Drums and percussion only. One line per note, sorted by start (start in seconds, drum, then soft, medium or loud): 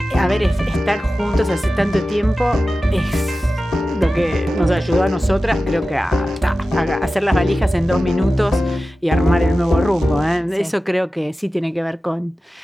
0.14 bombo low medium
0.14 bombo rim medium
0.14 high conga medium
0.14 low conga medium
0.14 short guiro medium
0.29 short guiro medium
0.44 bombo low medium
0.44 cowbell loud
0.44 long guiro medium
0.59 bombo rim medium
0.59 high conga medium
0.74 bombo rim medium
0.74 high conga medium
0.74 short guiro medium
0.89 short guiro medium
1.04 bombo low medium
1.04 cowbell medium
1.04 long guiro medium
1.34 bombo low medium
1.34 bombo rim medium
1.34 high conga medium
1.34 short guiro medium
1.49 short guiro medium
1.63 bombo low medium
1.63 cowbell loud
1.63 long guiro medium
1.79 high conga medium
1.93 bombo rim medium
1.93 high conga medium
1.93 short guiro medium
2.09 short guiro medium
2.23 bombo low medium
2.23 cowbell medium
2.23 long guiro medium
2.53 bombo rim medium
2.53 high conga medium
2.53 low conga medium
2.53 low timbale medium
2.53 short guiro medium
2.67 short guiro medium
2.83 bombo low medium
2.83 cowbell loud
2.83 long guiro medium
3.13 bombo rim medium
3.13 high conga medium
3.13 short guiro medium
3.28 short guiro medium
3.43 bombo low medium
3.43 cowbell medium
3.43 long guiro medium
3.72 bombo rim medium
3.72 high conga medium
3.72 low timbale medium
3.72 short guiro medium
3.87 short guiro medium
4.02 bombo low medium
4.02 cowbell medium
4.02 high conga medium
4.02 long guiro medium
4.18 bombo rim medium
4.18 high conga medium
4.32 bombo rim medium
4.32 low conga medium
4.32 short guiro medium
4.47 high conga medium
4.47 high timbale medium
4.47 short guiro medium
4.58 high timbale medium
4.62 bombo low medium
4.62 cowbell loud
4.62 long guiro medium
4.68 high timbale medium
4.77 low conga medium
4.92 bombo rim medium
4.92 low conga medium
4.92 short guiro medium
5.07 low conga medium
5.07 short guiro medium
5.18 low timbale medium
5.22 bombo low medium
5.22 cowbell loud
5.22 long guiro medium
5.52 bombo rim medium
5.52 high conga medium
5.52 short guiro medium
5.67 short guiro medium
5.82 cowbell medium
5.82 long guiro medium
6.12 bombo low medium
6.12 bombo rim medium
6.12 high conga medium
6.12 low timbale medium
6.12 short guiro medium
6.27 short guiro medium
6.42 bombo low medium
6.42 cowbell loud
6.42 long guiro medium
6.72 bombo rim medium
6.72 high conga medium
6.72 short guiro medium
6.87 short guiro medium
7.02 cowbell medium
7.02 long guiro medium
7.32 bombo low medium
7.32 bombo rim medium
7.32 high conga medium
7.32 low conga medium
7.32 low timbale medium
7.32 short guiro medium
7.47 short guiro medium
7.62 bombo low medium
7.62 cowbell loud
7.62 long guiro medium
7.92 bombo rim medium
7.92 high conga medium
7.92 short guiro medium
8.07 short guiro medium
8.22 cowbell loud
8.22 long guiro medium
8.52 bombo low medium
8.52 bombo rim medium
8.52 high conga medium
8.52 short guiro medium
8.67 short guiro medium
9.11 bombo low loud
9.11 high conga loud
9.11 high timbale loud
9.11 long guiro loud
9.27 bombo low loud
9.27 high conga loud
9.27 high timbale loud
9.27 long guiro loud
9.42 bombo low medium
9.42 high conga medium
9.42 high timbale loud
9.42 long guiro loud
9.71 bombo low medium
9.71 high conga loud
9.71 high timbale loud
9.71 long guiro loud
10.02 bombo low loud
10.02 low conga loud
10.02 low timbale loud
10.02 long guiro loud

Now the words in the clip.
a ver, estar juntos hace tanto tiempo es lo que nos ayudó a nosotras, creo que a, hacer las valijas en dos minutos y armar el nuevo rumbo. ¿eh? Eso creo que sí tiene que ver con,